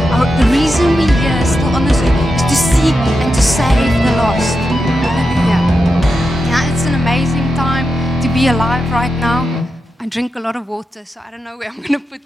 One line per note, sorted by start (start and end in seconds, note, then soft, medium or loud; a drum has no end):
0.00 0.37 E1 medium
0.00 0.39 E2 loud
0.10 0.41 B4 medium
0.41 1.04 G1 medium
0.41 1.06 G2 loud
0.41 0.74 A4 medium
0.41 kick loud
0.74 1.06 G4 medium
0.74 floor tom medium
0.74 mid tom medium
1.08 1.86 F1 medium
1.08 1.89 F2 loud
1.08 3.02 E4 loud
1.08 kick loud
1.41 floor tom medium
1.90 2.67 E1 loud
1.90 2.69 E2 medium
1.90 kick loud
1.90 mid tom medium
2.06 kick loud
2.06 floor tom medium
2.70 3.34 C2 medium
2.70 3.35 C3 loud
2.70 kick loud
3.06 snare medium
3.06 floor tom medium
3.38 3.68 E1 medium
3.38 3.68 E2 loud
3.38 kick loud
3.38 mid tom medium
3.69 4.02 A#1 medium
3.69 4.03 A#2 loud
3.69 4.36 E5 loud
3.69 kick loud
3.69 mid tom medium
3.87 floor tom medium
4.03 4.82 E1 medium
4.03 4.85 E2 loud
4.03 snare medium
4.38 4.69 A5 medium
4.38 snare medium
4.70 5.02 B5 medium
4.70 high tom medium
4.85 5.02 C2 medium
4.85 5.02 C3 loud
4.85 high tom medium
5.03 5.34 E1 medium
5.03 5.33 E2 loud
5.03 5.66 B5 loud
5.03 mid tom medium
5.34 5.98 F1 medium
5.34 6.00 F2 medium
5.34 mid tom medium
5.68 floor tom medium
5.86 floor tom medium
6.01 9.39 E1 medium
6.01 9.51 E2 medium
6.01 9.53 B2 loud
6.01 kick loud
6.01 crash medium
6.05 9.55 E3 loud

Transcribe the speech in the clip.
Our, the reason we're here, still on this earth, is to seek and to save the lost. Hallelujah. Yeah, it's an amazing time to be alive right now. I drink a lot of water, so I don't know where I'm going to put